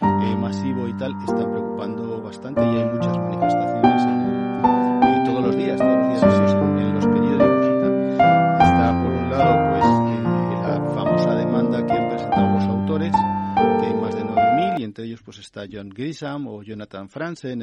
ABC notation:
X:1
M:6/8
L:1/8
Q:3/8=49
K:Gm
V:1 name="Upright piano"
b2 z4 | [K:Bb] d2 f g2 a | g2 e d2 z | d2 f g2 f |
b3 e2 f | [K:Gm] g2 a g2 f |]
V:2 name="Upright piano" clef=bass
G,,3 [B,FG]3 | [K:Bb] B,, F, D =B,, G, =B, | C, G, C G,, D, B, | C, G, =E, F,, C, _E, |
B,, F, D, F, B, F | [K:Gm] G,,3 [B,GA]3 |]